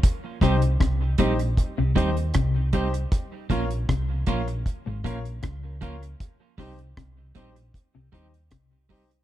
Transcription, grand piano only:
\new Staff \with { instrumentName = "Grand piano" } { \time 4/4 \key c \phrygian \tempo 4 = 78 r8 <ees' g' c''>16 r8. <ees' g' c''>16 r8. <ees' g' c''>16 r8. <ees' g' c''>16 r16 | r8 <f' bes' des''>16 r8. <f' bes' des''>16 r8. <f' bes' des''>16 r8 <bes' des''>16 <f' bes' des''>16 r16 | r8 <ees' g' c''>16 r8. <ees' g' c''>16 r8. <ees' g' c''>16 r8. <ees' g' c''>16 r16 | }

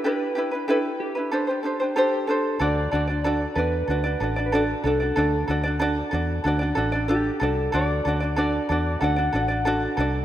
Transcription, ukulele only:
\new Staff \with { instrumentName = "Ukulele" } { \time 4/4 \key d \mixolydian \tempo 4 = 94 <d' e' g' b'>8 <d' e' g' b'>16 <d' e' b'>16 <d' e' g' b'>8. <d' e' b'>16 <d' g' a' c''>16 <d' g' c''>16 <d' g' a' c''>16 <d' g' c''>16 <d' g' a' c''>8 <d' g' a' c''>8 | <d' fis' a' d''>8 <d' fis' a' d''>16 <d' fis' d''>16 <d' fis' a' d''>8 <d' fis' a' d''>8 <d' fis' a' d''>16 <d' fis' d''>16 <d' fis' a' d''>16 <d' fis' d''>16 <d' fis' a' d''>8 <d' fis' a' d''>16 <d' fis' d''>16 | <d' fis' a' d''>8 <d' fis' a' d''>16 <d' fis' d''>16 <d' fis' a' d''>8 <d' fis' a' d''>8 <d' fis' a' d''>16 <d' fis' d''>16 <d' fis' a' d''>16 <d' fis' d''>16 <d' a' d''>8 <d' fis' a' d''>8 | <d' fis' a' d''>8 <d' fis' a' d''>16 <d' fis' d''>16 <d' fis' a' d''>8 <d' fis' a' d''>8 <d' fis' a' d''>16 <d' fis' d''>16 <d' fis' a' d''>16 <d' fis' d''>16 <d' fis' a' d''>8 <d' fis' a' d''>8 | }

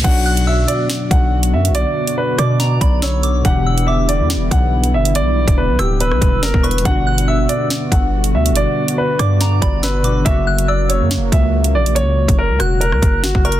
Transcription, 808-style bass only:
\new Staff \with { instrumentName = "808-style bass" } { \clef bass \time 4/4 \key b \minor \tempo 4 = 141 b,,4. r4 b,,4 fis,16. b,,32~ | b,,16 r4 r16 b,4 b,,4. | e,,4.~ e,,16 e,16. e,,16. b,,4 g,,8~ | g,,32 b,,8~ b,,32 e,,8 b,,16 d,,8. b,,16 e,,8 fis,,16 e,,8. |
g,,4. r4 g,,4 d,16. g,,32~ | g,,16 r4 r16 g,4 g,,4. | fis,,4.~ fis,,16 fis,16. fis,,16. cis,4 ais,,8~ | ais,,32 cis,8~ cis,32 fis,,8 cis,16 e,,8. cis,16 fis,,8 g,,16 fis,,8. | }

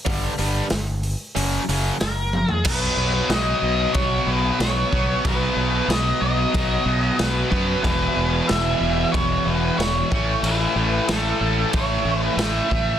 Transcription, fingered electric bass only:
\new Staff \with { instrumentName = "Fingered electric bass" } { \clef bass \time 4/4 \key fis \minor \tempo 4 = 92 g,,8 g,,8 g,,4 fis,,8 fis,,8 fis,,4 | \key b \mixolydian b,,8 b,,8 b,,8 b,,8 b,,8 b,,8 b,,8 b,,8 | b,,8 b,,8 b,,8 b,,8 b,,8 b,,8 b,,8 fis,8 | e,,8 e,,8 e,,8 e,,8 e,,8 e,,8 e,,8 a,,8 |
a,,8 a,,8 a,,8 a,,8 a,,8 a,,8 a,,8 a,,8 | }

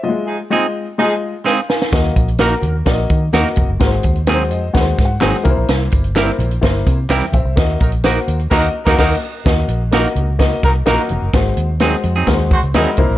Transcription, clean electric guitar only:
\new Staff \with { instrumentName = "Clean electric guitar" } { \time 4/4 \key ees \dorian \tempo 4 = 128 r4 <aes c' ees' aes'>16 r4. r16 <aes c' ees' aes'>16 r8. | r4 <bes ees' ges' bes'>16 r4. r16 <bes ees' ges' bes'>16 r8. | r4 <ges c' ees' aes'>16 r4. r16 <ges c' ees' aes'>16 r8. | r4 <g c' e' bes'>16 r4. r16 <g c' e' bes'>16 r8. |
r4 <bes ees' ges' bes'>16 r8. <bes ees' ges' bes'>8 r16 <bes ees' ges' bes'>16 <bes ees' ges' bes'>8 r8 | r4 <bes ees' ges' bes'>16 r4. r16 <bes ees' ges' bes'>16 r8. | r4 <ges c' ees' aes'>16 r8 <ges c' ees' aes'>16 r4 <ges c' ees' aes'>16 r8. | }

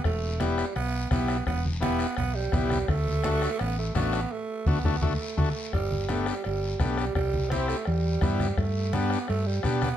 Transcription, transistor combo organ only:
\new Staff \with { instrumentName = "Transistor combo organ" } { \time 4/4 \key g \major \tempo 4 = 169 r4 <b e' g'>8 r4. <b e' g'>8 r8 | r4 <b e' g'>8 r4. <b e' g'>8 r8 | r4 <a d' fis'>8 r4. <a d' fis'>8 r8 | r4 <a d' fis'>8 <a d' fis'>8 <a d' fis'>8 r8 <a d' fis'>8 r8 |
r4 <b d' g'>8 r4. <b d' g'>8 r8 | r4 <c' e' g'>8 r4. <b e' g'>8 r8 | r4 <b d' g'>8 r4. <b d' g'>8 r8 | }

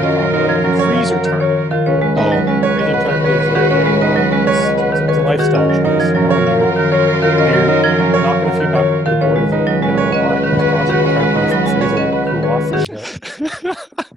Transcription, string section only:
\new Staff \with { instrumentName = "String section" } { \time 6/4 \key fis \major \tempo 4 = 196 <eis' ais'>1~ <eis' ais'>4. r8 | <fis' b'>1.~ | <fis' b'>1~ <fis' b'>4. r8 | <eis' ais'>1.~ |
<eis' ais'>1~ <eis' ais'>4. r8 | <fis' b'>1.~ | <fis' b'>1~ <fis' b'>4. r8 | }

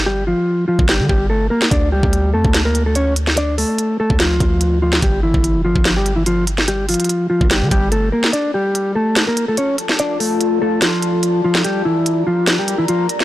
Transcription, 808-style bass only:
\new Staff \with { instrumentName = "808-style bass" } { \clef bass \time 4/4 \key d \minor \tempo 4 = 145 g,,8. r4 g,,8 d16 g,,4 r8 | d,8 cis,16 d,8. f,16 d,2~ d,16~ | d,8. r4 d,8 cis,16 d,4. | g,,8. g,,8 f,,16 g,,16 g,,2~ g,,16~ |
g,,8. r4 g,,8 d16 g,,4 r8 | r1 | r1 | r1 | }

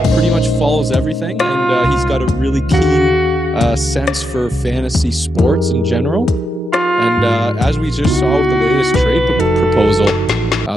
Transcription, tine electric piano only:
\new Staff \with { instrumentName = "Tine electric piano" } { \time 6/8 \key bes \minor \tempo 4. = 45 << { <bes' ees''>16 r2 r8. | r2. | r2. | r2. | } \\ { <bes, aes des' ees' c''>2. | <ees des' ges' aes' f''>2. | <f ees' g' aes' bes'>2. | <des ces' ees' fes' ges'>4. <f ees' ges' a'>4. | } >> }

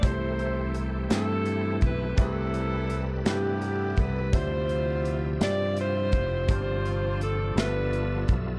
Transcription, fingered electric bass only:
\new Staff \with { instrumentName = "Fingered electric bass" } { \clef bass \time 6/8 \key c \major \tempo 4. = 56 c,4. g,4 b,,8 | c,4. g,4 c,8 | d,4. g,4 f,,8 | g,,4. g,,4 b,,8 | }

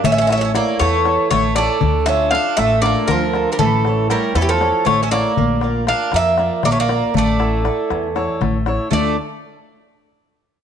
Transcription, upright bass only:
\new Staff \with { instrumentName = "Upright bass" } { \clef bass \time 7/8 \key d \minor \tempo 4 = 118 a,,4. e,4 a,,4 | d,4. a,,4 d,4 | a,,4. e,4 a,,4 | bes,,4. f,4 bes,,4 |
a,,4. e,4 a,,4 | d,8 r2. | }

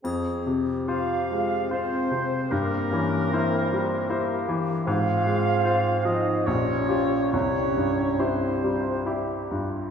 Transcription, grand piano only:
\new Staff \with { instrumentName = "Grand piano" } { \time 3/4 \key f \minor \tempo 4 = 73 f,8 c8 <f' c''>8 aes8 <f' c''>8 c8 | g,8 e8 <e' c''>8 g8 <e' c''>8 e8 | aes,8 aes8 <f' c''>8 f8 bes,,8 <f' g'>8 | c,8 g,8 <e' g'>8 g8 <e' g'>8 g,8 | }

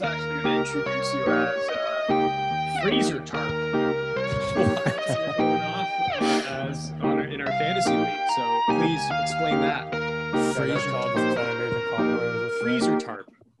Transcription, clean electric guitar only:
\new Staff \with { instrumentName = "Clean electric guitar" } { \time 4/4 \key ees \mixolydian \tempo 4 = 73 r8 <bes ees' g'>8 r8 <bes ees' g'>8 r8 <bes ees' g'>8 r8 <bes ees' g'>8 | r8 <bes ees' g'>8 r8 <bes ees' g'>8 r8 <bes ees' g'>8 r8 <bes ees' g'>8 | r8 <bes ees' g'>8 r8 <bes ees' g'>8 r8 <bes ees' g'>8 r8 <bes ees' g'>8 | r8 <bes ees' g'>8 r8 <bes ees' g'>8 r8 <bes ees' g'>8 r8 <bes ees' g'>8 | }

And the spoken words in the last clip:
actually going to introduce you as uh, Freezer Tarp. what? That's what you're going off uh, as on our, in our fantasy league. So please explain that. Shout out Fraser to all the Tarp. senators and commodores listening. Freezer Tarp.